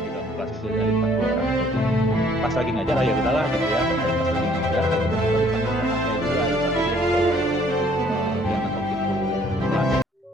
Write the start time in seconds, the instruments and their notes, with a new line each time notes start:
Already playing: double bass section E1, cello section E2, harp C4 E4 A4, french horn section C4 A4, viola section C4 A4, violin section A4 E5
0.05 harp E2
0.09 harp B3
0.14 harp E4
0.18 harp G#4
0.23 double bass section E1, cello section E2, viola section B3 G#4, french horn section B3 G#4
0.45 harp A2
0.50 harp C4
0.54 harp E4
0.58 harp A4
0.63 double bass section A1, cello section A3, viola section A3, violin section A3 A4, french horn section A3
1.01 flute D5
1.19 double bass section B1, cello section B3, violin section B3 B4, viola section B3, french horn section B3
1.38 double bass section C2, viola section C4, violin section C4 C5, cello section C4, french horn section C4, flute C5
1.58 harp C3
1.63 harp C4
1.67 harp E4
1.72 violin section A3, viola section A3, cello section A3, harp A4
1.76 double bass section A1, timpani C3, french horn section A3, violin section A4, flute E5
2.12 double bass section E1, cello section E3, viola section E3, french horn section E3, violin section E4
2.51 flute A5
2.69 harp C3
2.73 harp C4
2.78 harp E4
2.83 harp G4
2.87 double bass section C2, timpani C3, cello section C4, french horn section E4 C5, viola section C5 E5, violin section C5 G5, flute G5
2.96 double bass section C2, viola section C5 E5, violin section G5
3.05 double bass section C2, viola section C5, violin section E5
3.14 double bass section C2, viola section C5 E5, violin section G5
3.23 double bass section C2, viola section C5 E5, flute E5, violin section G5
3.33 double bass section C2, viola section C5, violin section E5
3.42 double bass section C2, cello section D4, viola section C5 E5, violin section D5 G5
3.51 double bass section C2, viola section C5 E5, violin section G5
3.60 double bass section C2, cello section E4, viola section C5, violin section E5
3.70 double bass section C2, viola section C5 E5, violin section G5
3.79 double bass section C2, harp E3, viola section C5 E5, violin section G5
3.84 harp C4, violin section E5
3.89 double bass section C2, harp E4, viola section C5
3.93 harp G4, violin section G5
3.98 double bass section E2, cello section C4, viola section C5 E5, flute C5, violin section C5
4.07 double bass section E2, viola section C5 E5, violin section G5
4.16 double bass section E2, viola section C5, violin section E5
4.24 double bass section E2, viola section C5 E5, violin section G5
4.34 double bass section E2, cello section G3, violin section G4 G5, flute C5, viola section C5 E5
4.44 double bass section E2, viola section C5, violin section E5
4.53 double bass section E2, viola section C5 E5, violin section G5
4.62 double bass section E2, viola section C5 E5, violin section G5
4.71 double bass section E2, flute B4, viola section C5, violin section E5
4.81 double bass section E2, viola section C5 E5, violin section G5
4.90 double bass section E2, harp A2, viola section C5 E5, violin section G5
4.96 harp A3, violin section E5
5.00 double bass section E2, harp E4, viola section C5
5.05 harp C5
5.09 double bass section A1, cello section A3, french horn section E4 C5, violin section A4 A5, flute A4, viola section A4 E5
5.18 viola section C5 A5, violin section E5
5.27 viola section A4 E5, violin section A5
5.37 viola section C5 A5, violin section E5
5.45 viola section A4 E5, flute C5, violin section A5
5.55 viola section C5 A5, violin section E5
5.64 cello section B3, viola section A4 E5, violin section B4 A5
5.74 viola section C5 A5, violin section E5
5.83 cello section C4, viola section A4 E5, violin section C5 A5
5.92 viola section C5 A5, violin section E5
6.02 harp F2, viola section A4 E5, violin section A5
6.06 harp A3
6.11 harp D4, viola section C5 A5, violin section E5
6.16 harp D5
6.20 double bass section F1, cello section D4, viola section F4 D5, french horn section A4 D5, violin section D5 A5, flute D5
6.30 viola section A4 F5, violin section F5
6.39 viola section F4 D5, violin section A5
6.48 viola section A4 F5, violin section F5
6.58 viola section F4 D5, violin section A5
6.66 viola section A4 F5, violin section F5
6.75 cello section E4, viola section F4 D5, violin section E5 A5
6.85 viola section A4 F5, violin section F5
6.94 cello section F4, viola section F4 D5, violin section F5 A5
7.04 viola section A4 F5, violin section F5
7.13 harp F#2, viola section F4 D5, violin section A5
7.18 harp A3, violin section F5
7.22 harp D4, viola section A4 F5
7.27 harp C5, french horn section C5
7.31 double bass section F#1, cello section D4, viola section F#4 C5, violin section D5 F#5
7.41 viola section A4 D5, violin section D5
7.50 viola section F#4 C5, violin section F#5
7.60 viola section A4 D5, violin section D5
7.69 cello section C4, viola section F#4 C5, violin section C5 F#5, flute A5
7.78 viola section A4 D5, violin section D5
7.88 viola section F#4 C5, violin section F#5
7.97 cello section B3, viola section A4 D5, violin section B4 D5
8.06 cello section A3, viola section F#4 C5, violin section A4 F#5
8.16 viola section A4 D5, violin section D5
8.25 harp G2, viola section F#4 C5, violin section F#5
8.31 harp G3, viola section A4 D5, violin section D5
8.35 harp E4
8.40 harp C5
8.44 double bass section G1, timpani G2, cello section G3, viola section E4 C5, french horn section E4, violin section G4 G5, flute G5
8.54 viola section G4 E5, violin section E5
8.64 viola section E4 C5, violin section G5
8.73 viola section G4 E5, violin section E5
8.83 viola section E4 C5, violin section G5
8.92 viola section G4 E5, violin section E5
9.01 harp G2, viola section E4 C5, violin section G5
9.08 harp G3, viola section G4 E5, violin section E5
9.13 harp D4
9.17 harp B4
9.21 timpani G2, viola section D4 B4, french horn section G4 B4, violin section G5
9.30 timpani G2, viola section G4 D5, violin section D5
9.37 timpani G2, viola section D4 B4
9.41 timpani G2, harp C3, violin section G5
9.47 timpani G2, harp G3, viola section G4 D5, violin section D5
9.52 harp E4
9.56 french horn section E3, harp C5, violin section E5
9.60 double bass section C2, timpani C3, bassoon E3, cello section E3, trombone section G3 C4, viola section C4 E4, violin section G4 C5, oboe C5
9.71 double bass section C2, viola section C4 E4, violin section E4 G4
9.91 double bass section C2, viola section C4 E4, violin section G4 C5